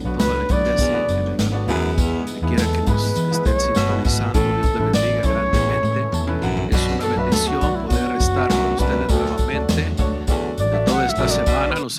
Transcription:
Already playing: D3 F#3 B3 D4
0.05 B1 B3 D4 F#4 B4
0.20 C#2 B4, snare, closed hi-hat, tambourine
0.49 B1 B3 D4 F#4 B4 D5, kick, closed hi-hat, tambourine
0.64 snare
0.78 E2 B2, kick, closed hi-hat, tambourine
0.93 B3 D4 F#4 B4
1.09 F#1, closed hi-hat, tambourine
1.39 G#1, snare, closed hi-hat, tambourine
1.52 B3 D4 F#4 D5
1.67 E2 F#2 E3 G#3 B3 E4 G#4 B4, open hi-hat, tambourine
1.98 E2, kick, closed hi-hat, tambourine
2.27 closed hi-hat, tambourine
2.42 E2 B3 E4 G#4 B4
2.57 E2 A4, snare, closed hi-hat, tambourine
2.73 closed hi-hat
2.86 G#2 B3 E4 G#4 B4, kick, closed hi-hat, tambourine
3.02 snare
3.16 E3, closed hi-hat, tambourine
3.31 B3 E4 G#4 B4
3.45 B1 C#5, kick, closed hi-hat, tambourine
3.75 G1 B2, snare, closed hi-hat, tambourine
3.89 B3 E4 G#4 B4
4.05 G#1 B2, kick, closed hi-hat, tambourine
4.34 A1 A2 A3 C#4 E4 A4 C#5, kick, closed hi-hat, tambourine
4.63 kick, closed hi-hat, tambourine
4.79 A1 C#4 E4 A4 B4
4.93 A1 D5, snare, closed hi-hat, tambourine
5.22 B1 C#4 E4 A4 C#5, kick, closed hi-hat, tambourine
5.53 A1 E2, kick, snare, tambourine
5.68 C#4 E4 A4 C#5
5.83 A2, high tom, tambourine
6.12 E2 A5, mid tom, tambourine
6.27 C#4 E4 A4 B4, mid tom
6.42 A#1 F#2 F#5, floor tom, tambourine
6.57 floor tom
6.72 B1 B2 F#3 B3 D4 F#4 B4 D5, kick, crash, tambourine
6.87 snare
7.00 A4, closed hi-hat, tambourine
7.16 B1 D4 F#4 B4 E5
7.31 D2 A4, snare, closed hi-hat, tambourine
7.48 F#4
7.61 B1 D4 F#4 B4 D5, kick, closed hi-hat, tambourine
7.76 E4
7.88 B2 D4 F#4 B4 C#5, kick, closed hi-hat, tambourine
8.20 F#1, kick, closed hi-hat, tambourine
8.36 D4 F#4 B4 E5
8.50 C2 F#2, snare, closed hi-hat, tambourine
8.79 C#2 F#2 D4 F#4 B4 D5, kick, closed hi-hat, tambourine
9.08 D2 A3 D4 F#4 A4 D5, kick, closed hi-hat, tambourine
9.25 snare
9.38 kick, closed hi-hat, tambourine
9.54 D2 D4 F#4 A4 D5
9.69 E2, snare, closed hi-hat, tambourine
9.97 D2 D4 F#4 A4 C#5, kick, closed hi-hat, tambourine
10.27 E2 D3 D4 F#4 A4 D5, kick, closed hi-hat, tambourine
10.58 A1 D5, closed hi-hat, tambourine
10.72 D4 F#4 A4 E5
10.87 B1, snare, closed hi-hat, tambourine
10.92 F#5
11.10 E5
11.15 A#1 F#2 D4 F#4 A4 D5, closed hi-hat, tambourine
11.31 D5
11.46 B1 B2 B3 D4 F#4 B4 D5, kick, closed hi-hat, tambourine
11.71 B4
11.76 closed hi-hat, tambourine

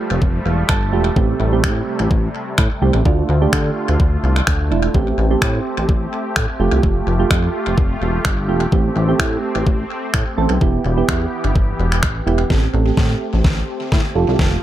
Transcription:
Already playing: F3 G3 A3 F4 G4, downlifter
0.11 F1
0.22 F1, kick
0.46 E1 F5
0.69 G1 A5, finger snap, kick
0.93 E1 A3 F4 G4
1.16 A1 C3 A3 C4 G4, kick
1.40 A1
1.52 A3 C4 G4
1.64 A2, finger snap, kick
2.00 A1
2.11 A1, kick
2.58 A2, finger snap, kick
2.82 C2 A3 C4 G4
2.94 A1
3.05 D2 D3 A3 D4 F4, kick
3.29 D2
3.41 A3 D4 G4
3.53 D3, finger snap, kick
3.89 D2
4.00 D2, kick
4.24 C2
4.36 finger snap
4.47 D2, finger snap, kick
4.71 E1 A3 D4 E4
4.94 A1 A3 C4 G4, kick
5.18 A1
5.30 A3 C4 G4
5.42 A2, finger snap, kick
5.78 A1
5.89 A1, kick
6.36 A2, finger snap, kick
6.60 F1 A3 F4 G4
6.72 C2
6.83 F1, kick
7.07 F1
7.19 A3 F4 G4
7.31 F2, finger snap, kick
7.67 F1
7.78 F1, kick
8.01 E1
8.25 G1, finger snap, kick
8.48 E1 A3 F4 G4
8.72 A1 A3 C4 G4, kick
8.96 A1
9.08 A3 C4 G4
9.19 A2, finger snap, kick
9.56 A1
9.67 A1, kick
10.14 A2, finger snap, kick
10.37 A1 A3 C4 A4
10.50 B1
10.61 E1 E3 B3 E4 G4, kick
10.85 E1
10.97 B3 E4 G4
11.09 E2, finger snap, kick
11.45 G1
11.56 G1, kick
11.79 E1
11.92 finger snap
12.03 A1, finger snap, kick
12.26 E1 B3 E4 G4
12.50 A1 A3 C4 G4 A4, kick, snare
12.73 A1 C4 G4 A4
12.97 A2, kick, snare
13.34 A1
13.44 A1, kick, snare
13.92 A2, kick, snare
14.15 F1 F4 G4 A4
14.28 C2
14.39 F1, kick, snare

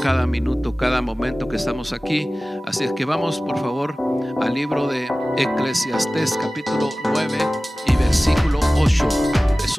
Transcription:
0.08 D3 D4 E4 F#4 B5, closed hi-hat, crash, sub drop
0.46 D3 D4 E4 F#4 C5
0.71 closed hi-hat
0.81 D3 D4 E4 F#4 C5, closed hi-hat, tambourine
0.95 tambourine
1.06 closed hi-hat
1.19 D3 D4 E4 F#4 C5, closed hi-hat
1.30 closed hi-hat, tambourine
1.44 closed hi-hat, tambourine
1.54 G3 D4 E4 F#4 D5, closed hi-hat
1.68 closed hi-hat
1.79 closed hi-hat, tambourine
1.92 closed hi-hat, tambourine
2.03 G3 D4 F#4 G4 B4, closed hi-hat, tambourine
2.17 closed hi-hat
2.28 closed hi-hat, tambourine
2.41 G3 D4 F#4 G4 B4, closed hi-hat, tambourine
2.52 closed hi-hat, tambourine
2.66 closed hi-hat
2.76 G3 D4 F#4 G4 B4, closed hi-hat, tambourine
2.90 closed hi-hat, tambourine
3.01 closed hi-hat, tambourine
3.14 G3 D4 F#4 G4 B4, closed hi-hat
3.25 closed hi-hat, tambourine
3.39 closed hi-hat, tambourine
3.49 C3 D4 F#4 G4 D5, closed hi-hat, tambourine
3.63 closed hi-hat
3.74 closed hi-hat, tambourine
3.88 closed hi-hat, tambourine
3.98 C3 C4 D4 E4 F#4 B4, closed hi-hat, tambourine
4.12 closed hi-hat
4.23 closed hi-hat, tambourine
4.36 C3 C4 D4 E4 F#4 B4, closed hi-hat, tambourine
4.47 closed hi-hat, tambourine
4.61 closed hi-hat
4.71 C3 C4 D4 E4 F#4 B4, closed hi-hat, tambourine
4.85 closed hi-hat, tambourine
4.96 closed hi-hat, tambourine
5.10 C3 C4 D4 E4 F#4 B4, closed hi-hat
5.20 closed hi-hat, tambourine
5.34 closed hi-hat, tambourine
5.45 A2 C4 D4 E4 F#4 C5, closed hi-hat, tambourine
5.58 closed hi-hat
5.69 closed hi-hat, tambourine
5.83 closed hi-hat, tambourine
5.93 A2 C4 G4 A4 B4, closed hi-hat, tambourine
6.07 closed hi-hat
6.18 closed hi-hat, tambourine
6.31 A2 C4 G4 A4 B4, closed hi-hat, tambourine
6.42 closed hi-hat, tambourine
6.56 closed hi-hat
6.66 A2 C4 G4 A4 B4, closed hi-hat, tambourine
6.80 closed hi-hat, tambourine
6.91 closed hi-hat, tambourine
7.04 A2 C4 G4 A4 B4, closed hi-hat
7.15 closed hi-hat, tambourine
7.29 closed hi-hat, tambourine
7.40 A2 C4 G4 A4 C5, closed hi-hat, tambourine
7.53 closed hi-hat
7.64 closed hi-hat, tambourine
7.78 closed hi-hat, tambourine
7.88 D2 D3 D4 E4 F#4 C5 B5, kick, closed hi-hat, crash, tambourine, impact
8.02 closed hi-hat
8.13 open hi-hat, tambourine
8.27 D2 D3 D4 E4 F#4 C5, closed hi-hat, tambourine
8.37 kick, clap, closed hi-hat, tambourine
8.51 closed hi-hat
8.62 D2 D3 D4 E4 F#4 C5, open hi-hat, tambourine
8.75 closed hi-hat, tambourine
8.86 kick, closed hi-hat, tambourine
9.00 A1 D3 D4 E4 F#4 C5, closed hi-hat
9.10 open hi-hat, tambourine
9.24 closed hi-hat, tambourine
9.34 G1 G3 D4 E4 F#4 D5, kick, clap, closed hi-hat, tambourine
9.49 closed hi-hat
9.59 cross-stick, open hi-hat, tambourine

